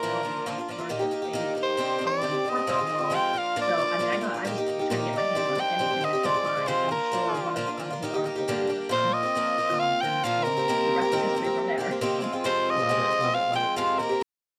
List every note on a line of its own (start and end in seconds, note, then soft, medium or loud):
0.00 0.25 A#2 medium
0.00 0.22 F3 medium
0.00 0.23 A#3 medium
0.00 0.23 D4 medium
0.00 0.24 F4 medium
0.00 0.48 A#4 medium
0.23 0.45 F3 medium
0.23 0.45 A#3 medium
0.23 0.47 D4 medium
0.23 0.46 F4 medium
0.46 0.58 A#2 medium
0.46 0.58 F3 medium
0.46 0.58 A#3 medium
0.46 0.58 D4 medium
0.46 0.57 F4 medium
0.58 0.68 A#3 soft
0.58 0.69 D4 medium
0.58 0.69 F4 medium
0.68 0.80 F3 medium
0.68 0.80 A#3 medium
0.68 0.78 D4 medium
0.68 0.77 F4 medium
0.78 0.89 A#3 medium
0.78 0.90 D4 medium
0.78 0.90 F4 medium
0.89 1.01 A#2 medium
0.89 1.02 D#3 medium
0.89 1.01 A#3 medium
0.89 1.00 D#4 medium
0.89 0.98 G4 medium
0.99 1.11 A#3 soft
0.99 1.12 D#4 medium
0.99 1.12 G4 medium
1.11 1.24 D#3 medium
1.11 1.24 A#3 medium
1.11 1.23 D#4 medium
1.11 1.21 G4 medium
1.22 1.34 A#3 soft
1.22 1.34 D#4 medium
1.22 1.34 G4 medium
1.33 1.57 A#2 medium
1.33 1.54 D#3 medium
1.33 1.55 A#3 medium
1.33 1.56 D#4 loud
1.33 1.57 G4 medium
1.55 1.76 D#3 medium
1.55 1.78 A#3 medium
1.55 1.79 D#4 medium
1.55 1.78 G4 medium
1.63 2.02 C5 medium
1.77 2.01 C3 medium
1.77 1.97 D#3 medium
1.77 1.98 C4 medium
1.77 2.00 D4 medium
1.77 2.01 G4 medium
1.98 2.20 D#3 medium
1.98 2.22 C4 medium
1.98 2.22 D4 medium
1.98 2.22 G4 medium
2.07 2.51 D5 medium
2.21 2.34 C3 medium
2.21 2.34 D#3 medium
2.21 2.33 C4 medium
2.21 2.33 D4 medium
2.21 2.30 G4 medium
2.31 2.44 C4 soft
2.31 2.46 D4 soft
2.31 2.45 G4 soft
2.44 2.57 D#3 soft
2.44 2.58 C4 medium
2.44 2.56 D4 medium
2.44 2.54 G4 medium
2.49 3.17 D#5 medium
2.55 2.67 C4 soft
2.55 2.68 D4 medium
2.55 2.68 G4 medium
2.67 2.79 F2 medium
2.67 2.79 C3 medium
2.67 2.79 F3 medium
2.67 2.79 G#3 medium
2.67 2.78 C4 medium
2.67 2.77 F4 medium
2.78 2.86 F3 soft
2.78 2.86 G#3 soft
2.78 2.88 C4 medium
2.78 2.89 F4 medium
2.87 2.99 F3 medium
2.87 3.00 G#3 medium
2.87 2.98 C4 medium
2.87 2.97 F4 medium
2.98 3.10 F3 soft
2.98 3.11 G#3 soft
2.98 3.10 C4 medium
2.98 3.11 F4 medium
3.10 3.34 F2 medium
3.10 3.34 C3 medium
3.10 3.31 F3 medium
3.10 3.33 G#3 medium
3.10 3.34 C4 medium
3.10 3.35 F4 medium
3.15 3.40 G5 medium
3.33 3.55 F3 soft
3.33 3.56 A#3 medium
3.33 3.55 D4 medium
3.33 3.56 F4 medium
3.38 3.59 F5 medium
3.56 3.68 A#2 medium
3.56 3.68 F3 medium
3.56 3.69 A#3 medium
3.56 3.67 D4 medium
3.56 3.66 F4 medium
3.62 4.23 D5 medium
3.67 3.78 A#3 soft
3.67 3.79 D4 soft
3.67 3.79 F4 soft
3.78 3.99 F3 medium
3.78 3.99 A#3 medium
3.78 4.00 D4 medium
3.78 4.01 F4 medium
3.99 4.12 A#2 medium
3.99 4.12 F3 medium
3.99 4.13 A#3 medium
3.99 4.12 D4 medium
3.99 4.11 F4 medium
4.12 4.20 A#3 soft
4.12 4.21 D4 soft
4.12 4.22 F4 medium
4.21 4.34 F3 medium
4.21 4.34 A#3 medium
4.21 4.35 D4 medium
4.21 4.33 F4 medium
4.34 4.45 A#3 medium
4.34 4.47 D4 medium
4.34 4.46 F4 medium
4.45 4.57 A#2 medium
4.45 4.57 D#3 medium
4.45 4.58 A#3 medium
4.45 4.57 D#4 medium
4.45 4.56 G4 loud
4.58 4.66 A#3 medium
4.58 4.68 D#4 medium
4.58 4.68 G4 medium
4.66 4.79 D#3 medium
4.66 4.80 A#3 medium
4.66 4.80 D#4 medium
4.66 4.78 G4 medium
4.79 4.90 A#3 medium
4.79 4.90 D#4 medium
4.79 4.91 G4 medium
4.90 5.13 A#2 medium
4.90 5.12 D#3 loud
4.90 5.12 A#3 medium
4.90 5.14 D#4 loud
4.90 5.14 G4 loud
5.13 5.35 D#3 medium
5.13 5.36 A#3 medium
5.13 5.36 D#4 medium
5.13 5.36 G4 medium
5.18 5.62 D5 medium
5.35 5.47 C3 medium
5.35 5.47 D#3 medium
5.35 5.47 C4 medium
5.35 5.46 D4 medium
5.35 5.45 G4 medium
5.46 5.55 C4 soft
5.46 5.57 D4 soft
5.46 5.57 G4 soft
5.55 5.78 D#3 medium
5.55 5.78 C4 medium
5.55 5.79 D4 medium
5.55 5.80 G4 medium
5.61 6.06 G5 loud
5.79 5.91 C3 medium
5.79 5.91 D#3 medium
5.79 5.91 C4 medium
5.79 5.90 D4 medium
5.79 5.89 G4 medium
5.90 6.00 C4 soft
5.90 6.01 D4 soft
5.90 6.02 G4 soft
6.01 6.13 D#3 medium
6.01 6.13 C4 medium
6.01 6.14 D4 medium
6.01 6.12 G4 medium
6.01 6.28 D#5 medium
6.13 6.23 C4 soft
6.13 6.24 D4 medium
6.13 6.24 G4 medium
6.23 6.35 F2 medium
6.23 6.35 C3 medium
6.23 6.36 F3 medium
6.23 6.35 G#3 medium
6.23 6.34 C4 medium
6.23 6.33 F4 medium
6.23 6.69 D5 loud
6.34 6.43 F3 soft
6.34 6.45 G#3 medium
6.34 6.45 C4 medium
6.34 6.46 F4 medium
6.45 6.57 F3 medium
6.45 6.56 G#3 medium
6.45 6.55 C4 medium
6.45 6.54 F4 medium
6.55 6.67 F3 soft
6.55 6.67 G#3 soft
6.55 6.67 C4 medium
6.55 6.67 F4 medium
6.66 6.90 F2 medium
6.66 6.91 C3 medium
6.66 6.88 F3 medium
6.66 6.90 G#3 medium
6.66 6.90 C4 medium
6.66 6.90 F4 medium
6.66 6.91 C5 medium
6.89 7.12 F3 medium
6.89 7.12 A#3 medium
6.89 7.12 D4 medium
6.89 7.13 F4 medium
6.89 7.54 A#4 medium
7.12 7.35 A#2 medium
7.12 7.33 F3 medium
7.12 7.34 A#3 medium
7.12 7.35 D4 medium
7.12 7.36 F4 medium
7.34 7.55 F3 medium
7.34 7.55 A#3 medium
7.34 7.56 D4 medium
7.34 7.57 F4 medium
7.56 7.68 A#2 medium
7.56 7.68 F3 medium
7.56 7.68 A#3 loud
7.56 7.67 D4 medium
7.56 7.65 F4 medium
7.67 7.78 A#3 soft
7.67 7.79 D4 medium
7.67 7.79 F4 medium
7.78 7.90 F3 medium
7.78 7.91 A#3 medium
7.78 7.91 D4 medium
7.78 7.89 F4 medium
7.90 8.02 A#3 medium
7.90 8.03 D4 medium
7.90 8.02 F4 medium
8.02 8.14 A#2 medium
8.02 8.14 D#3 medium
8.02 8.14 A#3 medium
8.02 8.14 D#4 medium
8.02 8.13 G4 medium
8.14 8.24 A#3 soft
8.14 8.25 D#4 medium
8.14 8.25 G4 medium
8.24 8.35 D#3 medium
8.24 8.36 A#3 medium
8.24 8.36 D#4 medium
8.24 8.34 G4 medium
8.36 8.48 A#3 soft
8.36 8.48 D#4 medium
8.36 8.47 G4 medium
8.48 8.70 G2 medium
8.48 8.70 D3 loud
8.48 8.66 G3 medium
8.48 8.68 A#3 loud
8.48 8.69 D4 loud
8.48 8.69 G4 medium
8.67 8.89 G3 medium
8.67 8.90 A#3 medium
8.67 8.90 D4 medium
8.67 8.91 G4 medium
8.89 9.24 A#2 medium
8.89 9.24 F3 medium
8.89 9.24 A#3 medium
8.89 9.23 C4 medium
8.89 9.22 F4 medium
8.89 9.15 C5 loud
9.13 9.81 D#5 loud
9.23 9.36 A#3 soft
9.23 9.35 C4 soft
9.23 9.35 F4 medium
9.35 9.58 A#2 medium
9.35 9.57 F3 medium
9.35 9.57 A#3 medium
9.35 9.58 C4 medium
9.35 9.59 F4 medium
9.58 9.69 F3 medium
9.58 9.69 A#3 medium
9.58 9.70 C4 medium
9.58 9.69 F4 medium
9.70 10.03 A#3 soft
9.70 10.03 C4 medium
9.70 10.03 F4 medium
9.80 10.02 F5 loud
10.01 10.24 F3 medium
10.01 10.24 A#3 medium
10.01 10.24 C4 medium
10.01 10.25 F4 medium
10.01 10.25 G5 loud
10.24 10.46 A#2 medium
10.24 10.44 F3 medium
10.24 10.44 A#3 loud
10.24 10.45 C4 medium
10.24 10.47 F4 loud
10.24 10.45 F5 medium
10.44 10.57 D#3 medium
10.44 10.57 A#3 medium
10.44 10.56 C4 medium
10.44 10.56 G4 medium
10.44 11.78 A#4 loud
10.57 10.68 A#3 medium
10.57 10.68 C4 medium
10.57 10.68 G4 medium
10.68 11.02 C3 medium
10.68 11.02 D#3 medium
10.68 11.02 A#3 medium
10.68 11.02 C4 loud
10.68 11.00 G4 medium
11.01 11.12 A#3 medium
11.01 11.12 C4 medium
11.01 11.12 G4 medium
11.12 11.34 C3 medium
11.12 11.33 D#3 medium
11.12 11.35 A#3 medium
11.12 11.35 C4 loud
11.12 11.35 G4 loud
11.35 11.46 D#3 medium
11.35 11.45 A#3 medium
11.35 11.45 C4 medium
11.35 11.43 G4 medium
11.44 11.78 A#3 medium
11.44 11.79 C4 medium
11.44 11.78 G4 medium
11.78 11.89 D#3 medium
11.78 11.90 A#3 medium
11.78 11.90 C4 medium
11.78 11.90 G4 medium
11.91 12.00 A#3 medium
11.91 12.01 C4 medium
11.91 12.02 G4 medium
12.01 12.23 C3 loud
12.01 12.20 D#3 loud
12.01 12.21 A#3 loud
12.01 12.21 C4 medium
12.01 12.23 G4 loud
12.21 12.33 F3 medium
12.21 12.33 G#3 medium
12.21 12.32 C4 medium
12.21 12.31 F4 medium
12.33 12.44 F3 soft
12.33 12.44 G#3 soft
12.33 12.44 C4 medium
12.33 12.44 F4 medium
12.44 12.78 F2 medium
12.44 12.78 C3 medium
12.44 12.78 F3 medium
12.44 12.78 G#3 medium
12.44 12.77 C4 loud
12.44 12.76 F4 loud
12.44 12.72 C5 loud
12.70 13.36 D#5 loud
12.77 12.88 F3 medium
12.77 12.89 G#3 medium
12.77 12.90 C4 medium
12.77 12.89 F4 medium
12.89 13.12 F2 medium
12.89 13.12 C3 medium
12.89 13.10 F3 medium
12.89 13.10 G#3 medium
12.89 13.11 C4 medium
12.89 13.11 F4 medium
13.11 13.22 F3 medium
13.11 13.21 G#3 medium
13.11 13.21 C4 medium
13.11 13.19 F4 medium
13.20 13.52 F3 medium
13.20 13.52 G#3 medium
13.20 13.53 C4 medium
13.20 13.54 F4 medium
13.34 13.55 F5 loud
13.53 13.76 F3 medium
13.53 13.77 G#3 medium
13.53 13.77 C4 medium
13.53 13.77 F4 medium
13.53 13.76 G5 loud
13.76 13.99 F2 medium
13.76 13.99 C3 loud
13.76 13.99 F3 medium
13.76 13.99 G#3 medium
13.76 13.99 C4 loud
13.76 14.00 F4 medium
13.76 14.00 F5 medium
13.99 14.11 D#3 medium
13.99 14.11 A#3 medium
13.99 14.10 C4 medium
13.99 14.08 G4 medium
13.99 14.23 A#4 medium
14.09 14.22 A#3 medium
14.09 14.22 C4 medium
14.09 14.21 G4 medium